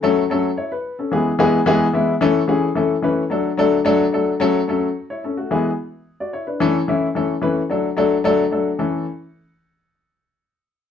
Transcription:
X:1
M:4/4
L:1/16
Q:1/4=110
K:A
V:1 name="Grand piano"
z4 [Ec] B2 [CA]2 z6 z | z16 | z4 z [Ec] [CA] [A,F]2 z4 [Fd] [Ec] [DB]- | [DB] z12 z3 |
z16 |]
V:2 name="Grand piano"
[F,A,CA]2 [F,A,CA]2 z4 [E,G,B,G]2 [E,G,B,G]2 [E,G,B,G]2 [E,G,B,E]2 | [E,A,CA]2 [E,A,CG]2 [E,A,CA]2 [E,A,CB]2 [F,A,DA]2 [F,A,DA]2 [F,A,DA]2 [F,A,DA]2 | [F,A,CA]2 [F,A,CA]2 z4 [E,G,B,G]2 z6 | [E,A,CA]2 [E,A,CE]2 [E,A,CA]2 [E,A,CB]2 [F,A,DA]2 [F,A,DA]2 [F,A,DA]2 [F,A,DA]2 |
[E,A,CA]2 z12 z2 |]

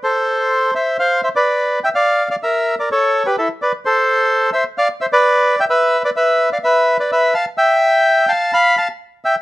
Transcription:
X:1
M:4/4
L:1/16
Q:1/4=127
K:Am
V:1 name="Bandoneon"
[Ac]6 [ce]2 [cf]2 [ce] [Bd]4 [eg] | [df]3 [df] [_Be]3 [Bd] [A^c]3 [G=B] [EA]2 [Bd]2 | [Ac]6 [ce]2 [df]2 [ce] [Bd]4 [eg] | [Be]3 [Bd] [Be]3 [df] [Be]3 [Bd] [Be]2 [fa]2 |
[eg]6 [fa]2 [fb]2 [fa]2 z2 [eg]2 |]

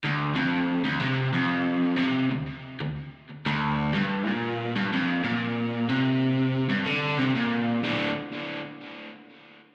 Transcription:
X:1
M:4/4
L:1/8
Q:"Swing" 1/4=123
K:G
V:1 name="Overdriven electric guitar" clef=bass
D,, =F,,2 D,, C, F,,3 | C, D,, z D,, z2 D,,2 | G,, _B,,2 G,, =F,, B,,3 | C,3 G,, D, C, _B,,2 |
[D,,A,,D,] z6 z |]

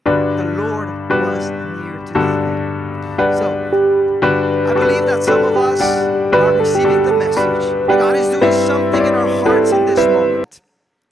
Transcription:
X:1
M:4/4
L:1/16
Q:"Swing 16ths" 1/4=115
K:G
V:1 name="Soft synth lead"
z16 | z12 G4 | B8 A2 G2 G4 | B2 A G3 A A B4 G4 |
B8 A2 G2 B4 |]
V:2 name="Grand piano"
[G,DFB]6 z2 [G,DFB]6 z2 | [G,DFA]6 z2 [G,DBf]6 z2 | [G,DFB]4 [G,DFAB]4 [G,DFB]4 [G,Ddf]4 | [G,DFB]4 [G,DFA]4 [G,DFB]4 [G,DBf]4 |
[G,CEe]4 [G,CE^cd]4 [G,=CEB]4 [G,CEe]4 |]
V:3 name="Grand piano" clef=bass
[G,,D,]16 | [G,,D,]16 | [G,,D,]6 z8 z2 | [G,,D,]6 z8 z2 |
G,,6 z8 z2 |]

